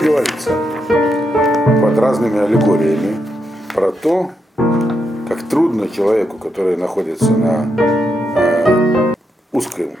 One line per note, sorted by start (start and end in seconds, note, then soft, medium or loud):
0.00 0.16 D#3 soft
0.00 0.17 A#3 soft
0.00 0.46 D#4 medium
0.00 1.69 F#4 medium
0.00 0.51 C5 medium
0.00 1.69 D#5 medium
0.46 0.91 D#4 medium
0.46 0.88 A#4 medium
0.90 1.34 D4 medium
0.90 1.37 A#4 medium
1.34 1.66 D4 medium
1.34 2.19 A4 medium
1.66 2.50 D3 soft
1.66 2.50 A3 soft
1.66 2.50 D4 medium
2.54 2.80 D3 soft
2.54 2.81 A3 soft
2.54 2.81 D4 soft
4.58 6.29 D#3 soft
4.58 6.30 F3 soft
4.58 6.30 A#3 medium
7.21 8.04 A#2 soft
7.21 8.05 D3 soft
7.21 8.05 A3 soft
7.78 8.34 D4 medium
7.78 8.39 A#4 medium
8.36 8.65 F4 medium
8.36 8.67 D5 medium
8.65 9.14 D#3 soft
8.65 9.14 F#3 soft
8.65 9.14 A#3 medium
8.65 8.94 F#4 medium
8.65 8.96 D#5 medium
8.95 9.14 D#4 medium
8.95 9.14 C5 medium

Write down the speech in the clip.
говорится под разными аллегориями про то, как трудно человеку, который находится на э, узком